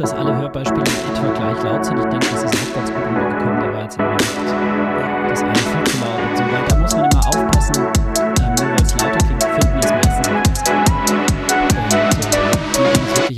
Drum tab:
HH |----------------|----------------|----------------|----------------|
SD |--------o-------|-----o--o-------|--------o-------|-----o--o-------|
BD |----------------|----------------|----------------|----------------|

HH |x-x-xxx-x-x-x-x-|x-x-xxx-x-x-x-x-|x-x-xxx-x-x-x-x-|x-x-xxx-x-x-x-x-|
SD |----------------|----------------|----------------|----------------|
BD |o---o---o---o---|o---o---o---o---|o---o---o---o---|o---o---o---o---|